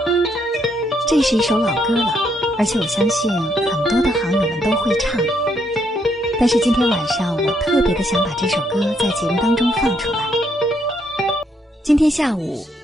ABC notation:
X:1
M:5/4
L:1/16
Q:1/4=158
K:Gm
V:1 name="Clean electric guitar"
F2 A B2 d B2 A d2 B c2 B d2 G B2 | A2 G B2 B A2 B d2 B d2 f d2 G d2 | F2 A B2 d B2 A d2 B c2 B d2 G B2 | A2 G B2 B A2 B d2 B d2 f d2 G d2 |
F2 A B2 d B2 A d2 B c2 B d2 G B2 | A2 G B2 B A2 B d2 B d2 f d2 G d2 |]